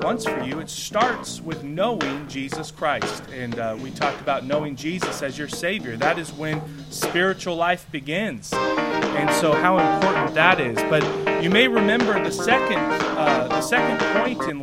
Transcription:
Already playing: french horn section G3 D#4 A4
0.01 fingered electric bass F1, clav F3, kick, cowbell, high conga
0.15 fingered electric bass A1, muted conga
0.26 clav G3 A3 D#4, floor tom, high conga, low conga
0.39 fingered electric bass A1, clav A3 D#4, floor tom
0.51 fingered electric bass C2, kick, closed hi-hat, cowbell, muted conga, low conga
0.66 muted conga
0.78 high conga
0.91 fingered electric bass A#1, high conga
1.01 fingered electric bass C2, kick, snare, clap, closed hi-hat, cowbell, muted conga
1.15 muted conga, high conga
1.27 fingered electric bass A#1, low conga
1.51 kick, closed hi-hat, cowbell, muted conga
1.67 muted conga
1.78 fingered electric bass D#2
2.01 kick, snare, clap, closed hi-hat, cowbell, muted conga, high conga
2.16 muted conga
2.27 fingered electric bass E1, high conga, low conga
2.52 fingered electric bass F1, kick, closed hi-hat, cowbell, low conga
2.66 muted conga
2.77 open hi-hat, high conga
2.91 fingered electric bass F1, high conga
3.02 fingered electric bass G1, kick, snare, clap, closed hi-hat, cowbell, muted conga
3.16 muted conga, high conga
3.27 fingered electric bass F1, open hi-hat, low conga
3.52 kick, closed hi-hat, cowbell, muted conga
3.77 fingered electric bass A1, open hi-hat
4.02 kick, snare, clap, closed hi-hat, cowbell, muted conga, high conga
4.16 muted conga
4.27 fingered electric bass B1, open hi-hat, high conga, low conga
4.52 fingered electric bass C2, kick, closed hi-hat, cowbell, low conga
4.77 open hi-hat, high conga
4.91 fingered electric bass A#1, high conga
5.02 fingered electric bass C2, kick, snare, clap, closed hi-hat, cowbell, muted conga
5.17 muted conga, high conga
5.28 fingered electric bass A#1, open hi-hat, low conga
5.53 kick, closed hi-hat, cowbell, muted conga
5.79 fingered electric bass D#2, open hi-hat
6.02 kick, snare, clap, closed hi-hat, cowbell, muted conga, high conga
6.16 muted conga
6.28 fingered electric bass E1, open hi-hat, high conga, low conga
6.53 fingered electric bass F1, kick, closed hi-hat, cowbell, low conga
6.66 muted conga
6.78 open hi-hat, high conga
6.91 fingered electric bass F1, high conga
7.02 fingered electric bass G1, kick, snare, clap, closed hi-hat, cowbell
7.16 high conga
7.27 fingered electric bass F1, open hi-hat, low conga
8.52 fingered electric bass C2, clav C3, french horn section A#3 D4 D#4, horn section D#4 G4 C5, kick, crash, cowbell, muted conga, low conga
8.65 clav A#3 D4, muted conga
8.77 clav D#3 A#3 D4, open hi-hat, high conga
8.91 fingered electric bass A#1, horn section D#4 G4 A#4, high conga
9.01 fingered electric bass C2, kick, snare, clap, closed hi-hat, cowbell
9.15 horn section G3 D#4 G4, high conga
9.27 fingered electric bass A#1, clav D#3 A#3 D4, horn section D#4 G4 A#4, open hi-hat, low conga
9.43 snare
9.52 clav C3, horn section D#4 G4 A#4, kick, closed hi-hat, cowbell, muted conga
9.65 muted conga
9.77 fingered electric bass D#2, clav D#3 A#3 D4, horn section G3 D#4 G4, open hi-hat
9.91 clav A#3 D4
10.01 horn section D#4 G4 A#4, kick, snare, clap, closed hi-hat, cowbell, muted conga, high conga
10.14 clav D#3 A#3 D4, muted conga
10.27 fingered electric bass E1, open hi-hat, high conga, low conga
10.41 clav C3
10.51 fingered electric bass F1, french horn section D#3 A3 G4, clav F3, kick, closed hi-hat, cowbell, muted conga, low conga
10.64 clav A3 D#4, muted conga
10.76 clav G3 A3 D#4, open hi-hat, high conga
10.90 fingered electric bass F1, high conga
11.01 fingered electric bass G1, kick, snare, clap, closed hi-hat, cowbell, muted conga
11.14 muted conga, high conga
11.26 fingered electric bass F1, clav G3 A3 D#4, open hi-hat, low conga
11.41 snare
11.51 clav F3, kick, closed hi-hat, cowbell
11.76 fingered electric bass A1, clav G3 A3 D#4, open hi-hat
11.90 clav A3 D#4
12.00 kick, snare, clap, closed hi-hat, cowbell, muted conga, high conga
12.13 clav G3 A3 D#4, muted conga
12.25 fingered electric bass B1, open hi-hat, high conga, low conga
12.39 clav F3
12.50 fingered electric bass C2, clav C3, french horn section A#3 D4 D#4, horn section D#4 G4 C5, kick, closed hi-hat, cowbell, low conga
12.63 clav A#3 D4, muted conga
12.75 clav D#3 A#3 D4, open hi-hat, high conga
12.89 fingered electric bass A#1, horn section D#4 G4 A#4, high conga
13.00 fingered electric bass C2, kick, snare, clap, closed hi-hat, cowbell
13.13 horn section G3 D#4 G4, high conga
13.25 fingered electric bass A#1, clav D#3 A#3 D4, horn section D#4 G4 A#4, open hi-hat, low conga
13.50 clav C3, horn section G3 D#4 G4, kick, closed hi-hat, cowbell, muted conga
13.76 fingered electric bass D#2, clav D#3 A#3 D4, horn section D#4 G4 A#4, open hi-hat
13.90 clav A#3 D4
14.00 horn section D#4 G4 A#4, kick, snare, clap, closed hi-hat, cowbell, muted conga, high conga
14.15 clav D#3 A#3 D4
14.24 fingered electric bass E1, open hi-hat, high conga, low conga
14.39 clav C3

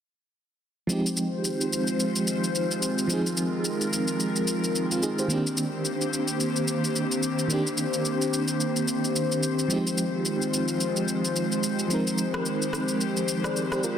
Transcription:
0.87 analog synth pad D#3 G#3 C4 F4 C5, fm electric piano F3 G#3 C4, shaker
0.92 fm electric piano D#4 G4
1.06 shaker
1.17 shaker
1.45 shaker
1.61 shaker
1.73 shaker
1.87 shaker
2.00 shaker
2.16 shaker
2.27 shaker
2.44 shaker
2.55 shaker
2.71 shaker
2.83 shaker
2.99 shaker
3.08 fm electric piano F3 G#3 C4, analog synth pad A#4, shaker
3.12 fm electric piano D#4 G#4
3.27 shaker
3.37 shaker
3.65 shaker
3.81 shaker
3.93 shaker
4.08 shaker
4.20 shaker
4.36 shaker
4.48 shaker
4.64 shaker
4.76 shaker
4.92 fm electric piano C4 F4, shaker
5.03 fm electric piano D#4 G#4, shaker
5.19 fm electric piano G4 C5, shaker
5.28 fm electric piano D#3 A#3 C4, analog synth pad A#3 G4 C5, shaker
5.32 fm electric piano D4 G4
5.47 shaker
5.57 shaker
5.85 shaker
6.01 shaker
6.13 shaker
6.28 shaker
6.40 shaker
6.56 shaker
6.68 shaker
6.84 shaker
6.96 shaker
7.12 shaker
7.23 shaker
7.39 shaker
7.48 fm electric piano D#3 A#3 C4, shaker
7.52 fm electric piano D4 G4
7.67 shaker
7.78 shaker
7.94 shaker
8.05 shaker
8.22 shaker
8.34 shaker
8.48 shaker
8.60 shaker
8.76 shaker
8.88 shaker
9.05 shaker
9.16 shaker
9.32 shaker
9.43 shaker
9.59 shaker
9.68 fm electric piano F3 G#3 C4, analog synth pad G#3 F4, shaker
9.72 fm electric piano D#4 G4
9.87 shaker
9.98 shaker
10.25 shaker
10.42 shaker
10.54 shaker
10.68 shaker
10.81 shaker
10.97 shaker
11.08 shaker
11.25 shaker
11.36 shaker
11.52 shaker
11.63 shaker
11.79 shaker
11.88 fm electric piano F3 G#3 C4, analog synth pad G4, shaker
11.92 fm electric piano D#4 A#4
12.07 shaker
12.18 shaker
12.34 cross-stick
12.46 shaker
12.62 shaker
12.73 cross-stick, shaker
12.88 shaker
13.01 shaker
13.17 shaker
13.28 shaker
13.44 fm electric piano G#4 D5, cross-stick, shaker
13.56 shaker
13.72 fm electric piano G4 C5, cross-stick, shaker
13.84 fm electric piano F4 A#4, shaker

